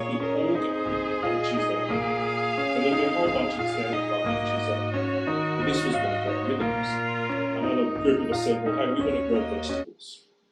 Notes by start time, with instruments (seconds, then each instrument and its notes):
Already playing: bass clarinet A#2, grand piano A#3, viola G#4, violin C#5
0.20 grand piano C#4, violin A#4
0.54 bass clarinet F2, grand piano D#4, violin C5
0.86 frame drum
1.21 bass clarinet A#2, grand piano F4, violin D#5, frame drum
1.57 grand piano D#4
1.88 bass clarinet A#2, grand piano A#3, violin F5, frame drum
2.58 grand piano C#4
2.91 bass clarinet F2, grand piano D#4
3.25 frame drum
3.58 bass clarinet A#2, grand piano F4, violin F5, frame drum
3.92 grand piano D#4, violin D#5
4.24 bass clarinet G#2, grand piano A#3, viola F#4, frame drum
4.93 grand piano C#4, violin C#5
5.26 bass clarinet D#3, grand piano D#4, violin A#4
5.59 violin C5, frame drum
5.78 violin C#5
5.92 bass clarinet G#2, violin D#5, grand piano F5, frame drum
6.27 grand piano D#4, violin C#5
6.45 violin C5
6.60 bass clarinet A#2, grand piano A#3, viola F4, violin A#4, frame drum
7.29 grand piano C#4
7.62 bass clarinet F2, viola D#4, grand piano D#4
7.95 frame drum
8.31 bass clarinet A#2, grand piano F4
8.65 viola C#4, grand piano D#4
8.99 bass clarinet D#2, grand piano C#4, viola F#4, violin C#5, frame drum
9.34 grand piano A#3, violin D#5
9.68 grand piano C#4, violin D#5